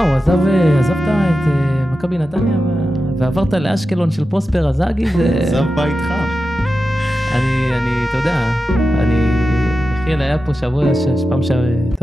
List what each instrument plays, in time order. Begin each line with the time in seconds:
Already playing: upright bass F1, hollow-body jazz guitar D#3 G#3 C#4, muted trumpet G#4
0.26 upright bass D#2, hollow-body jazz guitar D#3 F#3 C#4
0.31 hollow-body jazz guitar F4, muted trumpet F4
2.36 upright bass G#1, hollow-body jazz guitar F#3
2.41 hollow-body jazz guitar A#3
2.47 hollow-body jazz guitar C4
3.43 upright bass G#2
4.48 upright bass C#2
5.14 hollow-body jazz guitar F3
5.21 hollow-body jazz guitar A#3
5.26 hollow-body jazz guitar C4
5.53 upright bass D2
5.62 muted trumpet A#4
6.59 upright bass G#1
6.66 muted trumpet C5
7.70 muted trumpet A#4
8.69 upright bass C2, hollow-body jazz guitar F#3
8.74 hollow-body jazz guitar A#3, muted trumpet F#4
8.79 hollow-body jazz guitar D#4
10.82 upright bass F2, hollow-body jazz guitar F3 C#4 D#4
10.88 hollow-body jazz guitar A4
11.91 upright bass C2